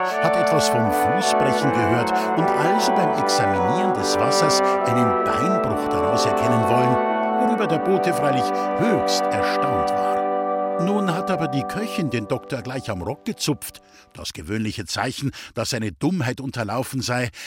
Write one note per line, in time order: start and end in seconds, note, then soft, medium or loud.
0.00 0.12 C#5 loud
0.00 0.84 F#5 medium
0.11 0.86 A3 medium
0.11 0.59 D5 loud
0.84 1.20 D3 medium
0.84 1.23 B3 loud
0.84 1.57 D5 loud
0.84 2.34 F#5 loud
1.22 1.62 B2 medium
1.22 1.59 A3 loud
1.60 2.36 A2 medium
1.60 1.99 E3 loud
1.60 2.36 C5 medium
1.97 2.36 F#3 loud
2.36 2.75 B2 medium
2.36 2.74 G3 loud
2.36 3.14 B4 medium
2.36 3.62 G5 loud
2.75 3.14 A2 medium
2.75 3.14 F#3 loud
3.14 3.54 G2 medium
3.14 3.54 G3 loud
3.14 3.95 B4 loud
3.55 3.97 B2 medium
3.55 3.95 F#3 loud
3.95 4.36 D3 medium
3.95 5.30 G3 loud
3.95 4.79 G4 medium
3.95 4.81 D5 loud
4.37 4.78 C3 medium
4.79 5.24 B2 loud
4.79 5.66 G4 medium
4.79 5.69 E5 medium
5.23 5.66 A2 medium
5.67 6.14 D3 medium
5.67 7.53 A3 loud
5.67 7.53 F#4 loud
5.67 6.59 D5 medium
6.12 6.58 C3 medium
6.59 7.06 B2 medium
6.59 7.55 F#5 medium
7.07 7.55 A2 medium
7.56 12.07 G2 medium
7.56 12.08 B3 medium
7.56 12.07 G4 medium
7.56 12.08 D5 medium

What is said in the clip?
hat etwas vom Fußbrechen gehört und also beim Examinieren des Wassers einen Beinbruch daraus erkennen wollen, worüber der Bote freilich höchst erstaunt war. Nun hat aber die Köchin den Doktor gleich am Rock gezupft, das gewöhnliche Zeichen, dass eine Dummheit unterlaufen sei,